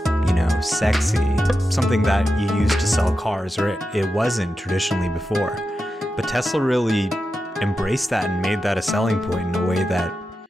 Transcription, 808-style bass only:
0, 0, Header, 1, 2, 480
1, 0, Start_track
1, 0, Tempo, 441176
1, 60, Time_signature, 4, 2, 24, 8
1, 11380, End_track
2, 0, Start_track
2, 0, Title_t, "808-style bass"
2, 0, Program_c, 0, 38
2, 60, Note_on_c, 0, 38, 114
2, 290, Note_off_c, 0, 38, 0
2, 300, Note_on_c, 0, 38, 107
2, 652, Note_off_c, 0, 38, 0
2, 907, Note_on_c, 0, 38, 114
2, 1147, Note_on_c, 0, 45, 101
2, 1164, Note_off_c, 0, 38, 0
2, 1254, Note_off_c, 0, 45, 0
2, 1260, Note_on_c, 0, 37, 107
2, 1490, Note_off_c, 0, 37, 0
2, 1500, Note_on_c, 0, 42, 107
2, 2191, Note_off_c, 0, 42, 0
2, 2220, Note_on_c, 0, 38, 108
2, 2572, Note_off_c, 0, 38, 0
2, 2827, Note_on_c, 0, 38, 112
2, 3067, Note_on_c, 0, 45, 99
2, 3083, Note_off_c, 0, 38, 0
2, 3174, Note_off_c, 0, 45, 0
2, 3180, Note_on_c, 0, 38, 107
2, 3419, Note_off_c, 0, 38, 0
2, 11380, End_track
0, 0, End_of_file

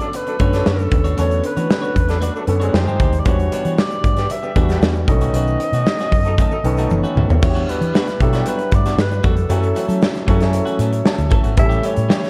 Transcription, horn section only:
0, 0, Header, 1, 2, 480
1, 0, Start_track
1, 0, Tempo, 519931
1, 1089, Time_signature, 4, 2, 24, 8
1, 11350, End_track
2, 0, Start_track
2, 0, Title_t, "Horn section"
2, 0, Program_c, 0, 61
2, 2, Note_on_c, 0, 54, 92
2, 3, Note_on_c, 0, 62, 92
2, 5, Note_on_c, 0, 57, 93
2, 5, Note_on_c, 0, 69, 101
2, 80, Note_off_c, 0, 54, 0
2, 81, Note_off_c, 0, 62, 0
2, 83, Note_off_c, 0, 57, 0
2, 83, Note_off_c, 0, 69, 0
2, 252, Note_on_c, 0, 54, 84
2, 254, Note_on_c, 0, 57, 87
2, 254, Note_on_c, 0, 62, 83
2, 254, Note_on_c, 0, 69, 95
2, 327, Note_off_c, 0, 54, 0
2, 328, Note_off_c, 0, 62, 0
2, 329, Note_off_c, 0, 57, 0
2, 329, Note_off_c, 0, 69, 0
2, 491, Note_on_c, 0, 57, 91
2, 491, Note_on_c, 0, 69, 99
2, 494, Note_on_c, 0, 54, 91
2, 497, Note_on_c, 0, 62, 90
2, 643, Note_off_c, 0, 57, 0
2, 643, Note_off_c, 0, 69, 0
2, 645, Note_off_c, 0, 54, 0
2, 647, Note_off_c, 0, 62, 0
2, 1925, Note_on_c, 0, 54, 96
2, 1927, Note_on_c, 0, 57, 97
2, 1927, Note_on_c, 0, 69, 105
2, 1932, Note_on_c, 0, 62, 99
2, 2004, Note_off_c, 0, 54, 0
2, 2005, Note_off_c, 0, 57, 0
2, 2005, Note_off_c, 0, 69, 0
2, 2008, Note_off_c, 0, 62, 0
2, 2172, Note_on_c, 0, 62, 83
2, 2175, Note_on_c, 0, 54, 88
2, 2176, Note_on_c, 0, 57, 90
2, 2176, Note_on_c, 0, 69, 98
2, 2248, Note_off_c, 0, 62, 0
2, 2251, Note_off_c, 0, 54, 0
2, 2251, Note_off_c, 0, 57, 0
2, 2251, Note_off_c, 0, 69, 0
2, 2412, Note_on_c, 0, 60, 87
2, 2418, Note_on_c, 0, 56, 91
2, 2418, Note_on_c, 0, 68, 99
2, 2419, Note_on_c, 0, 51, 93
2, 2565, Note_off_c, 0, 60, 0
2, 2569, Note_off_c, 0, 56, 0
2, 2569, Note_off_c, 0, 68, 0
2, 2570, Note_off_c, 0, 51, 0
2, 3856, Note_on_c, 0, 50, 97
2, 3857, Note_on_c, 0, 59, 101
2, 3861, Note_on_c, 0, 55, 99
2, 3861, Note_on_c, 0, 67, 107
2, 3932, Note_off_c, 0, 50, 0
2, 3933, Note_off_c, 0, 59, 0
2, 3935, Note_off_c, 0, 55, 0
2, 3935, Note_off_c, 0, 67, 0
2, 4091, Note_on_c, 0, 50, 86
2, 4091, Note_on_c, 0, 55, 92
2, 4091, Note_on_c, 0, 67, 100
2, 4092, Note_on_c, 0, 59, 89
2, 4168, Note_off_c, 0, 55, 0
2, 4168, Note_off_c, 0, 67, 0
2, 4169, Note_off_c, 0, 50, 0
2, 4169, Note_off_c, 0, 59, 0
2, 4331, Note_on_c, 0, 50, 93
2, 4331, Note_on_c, 0, 55, 94
2, 4331, Note_on_c, 0, 67, 102
2, 4332, Note_on_c, 0, 59, 89
2, 4485, Note_off_c, 0, 50, 0
2, 4485, Note_off_c, 0, 55, 0
2, 4485, Note_off_c, 0, 67, 0
2, 4486, Note_off_c, 0, 59, 0
2, 5768, Note_on_c, 0, 63, 93
2, 5769, Note_on_c, 0, 57, 95
2, 5769, Note_on_c, 0, 69, 103
2, 5770, Note_on_c, 0, 54, 96
2, 5847, Note_off_c, 0, 63, 0
2, 5848, Note_off_c, 0, 54, 0
2, 5848, Note_off_c, 0, 57, 0
2, 5848, Note_off_c, 0, 69, 0
2, 6007, Note_on_c, 0, 54, 91
2, 6009, Note_on_c, 0, 63, 89
2, 6010, Note_on_c, 0, 57, 89
2, 6010, Note_on_c, 0, 69, 96
2, 6086, Note_off_c, 0, 54, 0
2, 6088, Note_off_c, 0, 57, 0
2, 6088, Note_off_c, 0, 63, 0
2, 6088, Note_off_c, 0, 69, 0
2, 6248, Note_on_c, 0, 54, 92
2, 6248, Note_on_c, 0, 57, 102
2, 6248, Note_on_c, 0, 69, 111
2, 6249, Note_on_c, 0, 63, 93
2, 6403, Note_off_c, 0, 54, 0
2, 6403, Note_off_c, 0, 57, 0
2, 6403, Note_off_c, 0, 69, 0
2, 6404, Note_off_c, 0, 63, 0
2, 11350, End_track
0, 0, End_of_file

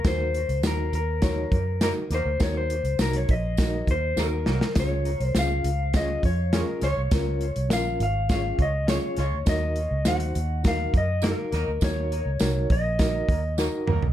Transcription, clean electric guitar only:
0, 0, Header, 1, 2, 480
1, 0, Start_track
1, 0, Tempo, 588235
1, 37, Time_signature, 4, 2, 24, 8
1, 11527, End_track
2, 0, Start_track
2, 0, Title_t, "Clean electric guitar"
2, 0, Program_c, 0, 27
2, 60, Note_on_c, 0, 72, 95
2, 498, Note_off_c, 0, 72, 0
2, 547, Note_on_c, 0, 70, 102
2, 767, Note_off_c, 0, 70, 0
2, 777, Note_on_c, 0, 70, 85
2, 1489, Note_off_c, 0, 70, 0
2, 1498, Note_on_c, 0, 70, 91
2, 1561, Note_off_c, 0, 70, 0
2, 1751, Note_on_c, 0, 72, 89
2, 1980, Note_off_c, 0, 72, 0
2, 1983, Note_on_c, 0, 73, 105
2, 2096, Note_off_c, 0, 73, 0
2, 2099, Note_on_c, 0, 72, 92
2, 2459, Note_off_c, 0, 72, 0
2, 2462, Note_on_c, 0, 70, 90
2, 2580, Note_off_c, 0, 70, 0
2, 2580, Note_on_c, 0, 73, 99
2, 2700, Note_off_c, 0, 73, 0
2, 2700, Note_on_c, 0, 75, 89
2, 3186, Note_off_c, 0, 75, 0
2, 3189, Note_on_c, 0, 72, 97
2, 3420, Note_on_c, 0, 70, 93
2, 3425, Note_off_c, 0, 72, 0
2, 3862, Note_off_c, 0, 70, 0
2, 3915, Note_on_c, 0, 73, 104
2, 4258, Note_off_c, 0, 73, 0
2, 4258, Note_on_c, 0, 72, 104
2, 4393, Note_off_c, 0, 72, 0
2, 4397, Note_on_c, 0, 77, 116
2, 4865, Note_off_c, 0, 77, 0
2, 4868, Note_on_c, 0, 75, 104
2, 5082, Note_off_c, 0, 75, 0
2, 5103, Note_on_c, 0, 73, 102
2, 5343, Note_off_c, 0, 73, 0
2, 5345, Note_on_c, 0, 70, 86
2, 5561, Note_off_c, 0, 70, 0
2, 5582, Note_on_c, 0, 73, 116
2, 6305, Note_off_c, 0, 73, 0
2, 6308, Note_on_c, 0, 77, 108
2, 6522, Note_off_c, 0, 77, 0
2, 6550, Note_on_c, 0, 77, 96
2, 6774, Note_off_c, 0, 77, 0
2, 6784, Note_on_c, 0, 77, 104
2, 7023, Note_off_c, 0, 77, 0
2, 7035, Note_on_c, 0, 75, 118
2, 7255, Note_off_c, 0, 75, 0
2, 7259, Note_on_c, 0, 73, 89
2, 7700, Note_off_c, 0, 73, 0
2, 7745, Note_on_c, 0, 75, 119
2, 8219, Note_off_c, 0, 75, 0
2, 8222, Note_on_c, 0, 78, 114
2, 8708, Note_off_c, 0, 78, 0
2, 8713, Note_on_c, 0, 77, 103
2, 8923, Note_off_c, 0, 77, 0
2, 8956, Note_on_c, 0, 75, 101
2, 9183, Note_on_c, 0, 70, 99
2, 9187, Note_off_c, 0, 75, 0
2, 9659, Note_off_c, 0, 70, 0
2, 9663, Note_on_c, 0, 73, 106
2, 10382, Note_on_c, 0, 75, 95
2, 10393, Note_off_c, 0, 73, 0
2, 11059, Note_off_c, 0, 75, 0
2, 11527, End_track
0, 0, End_of_file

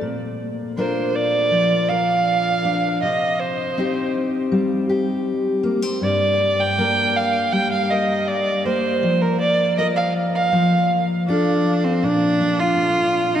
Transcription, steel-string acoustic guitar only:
0, 0, Header, 1, 3, 480
1, 0, Start_track
1, 0, Key_signature, -2, "major"
1, 0, Tempo, 750939
1, 13, Time_signature, 4, 2, 24, 8
1, 8565, End_track
2, 0, Start_track
2, 0, Title_t, "Steel-string acoustic guitar"
2, 0, Program_c, 0, 25
2, 7, Note_on_c, 0, 46, 66
2, 495, Note_on_c, 0, 62, 54
2, 499, Note_on_c, 0, 65, 53
2, 502, Note_on_c, 0, 70, 63
2, 965, Note_on_c, 0, 53, 58
2, 1209, Note_off_c, 0, 70, 0
2, 1217, Note_on_c, 0, 70, 65
2, 1686, Note_off_c, 0, 62, 0
2, 1693, Note_on_c, 0, 62, 59
2, 1898, Note_off_c, 0, 46, 0
2, 1902, Note_off_c, 0, 62, 0
2, 1904, Note_off_c, 0, 65, 0
2, 1904, Note_off_c, 0, 70, 0
2, 1927, Note_off_c, 0, 53, 0
2, 1933, Note_on_c, 0, 48, 69
2, 2413, Note_on_c, 0, 60, 56
2, 2417, Note_on_c, 0, 63, 56
2, 2424, Note_on_c, 0, 67, 59
2, 2887, Note_on_c, 0, 55, 62
2, 3121, Note_off_c, 0, 67, 0
2, 3128, Note_on_c, 0, 67, 62
2, 3598, Note_off_c, 0, 60, 0
2, 3601, Note_on_c, 0, 58, 60
2, 3722, Note_off_c, 0, 58, 0
2, 3722, Note_on_c, 0, 60, 52
2, 3818, Note_off_c, 0, 55, 0
2, 3823, Note_off_c, 0, 63, 0
2, 3843, Note_on_c, 0, 43, 71
2, 3845, Note_off_c, 0, 60, 0
2, 3850, Note_off_c, 0, 48, 0
2, 4328, Note_off_c, 0, 67, 0
2, 4334, Note_on_c, 0, 58, 59
2, 4341, Note_on_c, 0, 70, 66
2, 4809, Note_on_c, 0, 55, 62
2, 5044, Note_off_c, 0, 70, 0
2, 5052, Note_on_c, 0, 70, 60
2, 5523, Note_off_c, 0, 58, 0
2, 5531, Note_on_c, 0, 58, 59
2, 5740, Note_off_c, 0, 55, 0
2, 5741, Note_off_c, 0, 70, 0
2, 5765, Note_off_c, 0, 43, 0
2, 5771, Note_on_c, 0, 53, 72
2, 6252, Note_on_c, 0, 65, 55
2, 6255, Note_on_c, 0, 70, 65
2, 6701, Note_off_c, 0, 65, 0
2, 6703, Note_off_c, 0, 70, 0
2, 6719, Note_off_c, 0, 53, 0
2, 6727, Note_on_c, 0, 53, 70
2, 7213, Note_on_c, 0, 65, 62
2, 7221, Note_on_c, 0, 69, 68
2, 7662, Note_off_c, 0, 65, 0
2, 7666, Note_off_c, 0, 69, 0
2, 7687, Note_on_c, 0, 46, 67
2, 7690, Note_off_c, 0, 58, 0
2, 7932, Note_on_c, 0, 62, 56
2, 8159, Note_off_c, 0, 46, 0
2, 8565, Note_off_c, 0, 53, 0
2, 8565, Note_off_c, 0, 62, 0
2, 8565, End_track
3, 0, Start_track
3, 0, Title_t, "Muted steel-string acoustic guitar strokes"
3, 8166, Note_on_c, 9, 29, 70
3, 8230, Note_off_c, 9, 29, 0
3, 8565, End_track
0, 0, End_of_file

